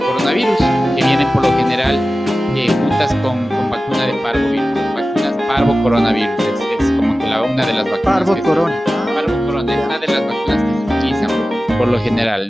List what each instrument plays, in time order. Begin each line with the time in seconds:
0.01 violin G4, hollow-body jazz guitar B4
0.19 upright piano G3 B3 D4 F4, snare, ride
0.40 violin F4, hollow-body jazz guitar A4, ride
0.59 upright bass C2, upright piano F3 G#3 C4 F4, hollow-body jazz guitar C4 G#4, violin F4, kick, ride
0.83 violin C#4, hollow-body jazz guitar F4
1.00 upright bass C2, upright piano E3 G3 C4 E4, hollow-body jazz guitar E4 G4, violin E4, snare, ride
1.43 upright piano E3 G3 C4 E4, violin E4, hollow-body jazz guitar G4, snare, ride
1.66 ride
1.84 upright bass F2, hollow-body jazz guitar G#3 F4, violin C4, kick, ride
2.26 upright piano F3 G#3 C4 D#4, snare, ride
2.48 upright bass C3
2.68 upright bass A#2, upright piano F3 G#3 C4 D#4, snare, ride
2.90 upright bass G#2, violin F4, hollow-body jazz guitar G#4, ride
3.10 upright bass G#2, violin C4, hollow-body jazz guitar C4 D#4, kick, closed hi-hat
3.50 upright piano G3 G#3 C4 D#4, violin D#4, hollow-body jazz guitar G4, closed hi-hat
3.72 violin F4, hollow-body jazz guitar G#4
3.91 upright piano G3 G#3 C4 D#4, violin G#4, hollow-body jazz guitar C5, snare, closed hi-hat
4.09 violin G#4, hollow-body jazz guitar A#4 C5
4.15 violin G4
4.33 upright bass D#2, hollow-body jazz guitar C#4 G#4, violin D#4, kick, closed hi-hat
4.55 violin D#4, hollow-body jazz guitar G4
4.74 upright piano G#3 A#3 C#4 D#4, violin D#4, hollow-body jazz guitar G4, closed hi-hat
4.97 violin C#4, hollow-body jazz guitar F4
5.15 upright piano G#3 A#3 C#4 D#4, violin A#3, hollow-body jazz guitar D#4, snare, closed hi-hat
5.38 violin F4, hollow-body jazz guitar G#4
5.56 upright bass A#1, violin D4, hollow-body jazz guitar D4 F4, kick, closed hi-hat
5.96 upright piano G#3 A#3 D4 F4, violin D4, hollow-body jazz guitar G4, closed hi-hat
6.19 violin F4, hollow-body jazz guitar G#4
6.37 upright piano G#3 A#3 D4 F4, violin G#4, hollow-body jazz guitar C5, snare, closed hi-hat
6.58 violin G4, hollow-body jazz guitar A#4
6.78 upright bass D#2, hollow-body jazz guitar C#4 G4, violin D#4, kick, closed hi-hat
7.01 violin C4, hollow-body jazz guitar D#4
7.20 upright piano G3 A#3 C#4 D#4, violin D#4, hollow-body jazz guitar G4, closed hi-hat
7.43 violin C5, hollow-body jazz guitar D#5
7.57 violin F4, hollow-body jazz guitar G#4
7.62 upright piano G3 A#3 C#4 D#4, violin D#4, hollow-body jazz guitar G4, snare, closed hi-hat
7.85 violin G4, hollow-body jazz guitar A#4
8.04 upright bass G#1, violin C4, hollow-body jazz guitar C4 D#4, kick, closed hi-hat
8.27 violin C#4, hollow-body jazz guitar F4
8.45 upright piano G#3 A#3 C4 D#4, violin D#4, hollow-body jazz guitar G4, closed hi-hat
8.67 violin F4, hollow-body jazz guitar G#4
8.86 upright piano G#3 A#3 C4 D#4, violin G#4, hollow-body jazz guitar C5, snare, closed hi-hat
9.07 violin G4, hollow-body jazz guitar A#4
9.27 upright bass C#2, hollow-body jazz guitar A#3 F4, violin C#4, kick, closed hi-hat
9.68 upright piano G#3 A#3 C#4 F4, violin F4, hollow-body jazz guitar G#4, closed hi-hat
9.90 violin G4, hollow-body jazz guitar A#4
10.06 upright piano G#3 A#3 C#4 F4, violin A#4, hollow-body jazz guitar C#5, snare, closed hi-hat
10.31 violin G4, hollow-body jazz guitar A#4
10.47 upright bass D#2, upright piano G#3 A#3 C#4 D#4, hollow-body jazz guitar G#3 D#4, violin A#3, kick, closed hi-hat
10.87 upright bass D#2, upright piano G3 A#3 C#4 D#4, hollow-body jazz guitar C#4 G4, violin D#4, closed hi-hat
11.11 violin F4, hollow-body jazz guitar G#4
11.28 upright piano G3 A#3 C#4 D#4, violin G4, hollow-body jazz guitar C5, snare, closed hi-hat
11.51 violin G4, hollow-body jazz guitar A#4
11.68 upright bass G#1, hollow-body jazz guitar D#4 C5, violin G#4, kick, closed hi-hat
12.09 upright piano G#3 A#3 C4 D#4, closed hi-hat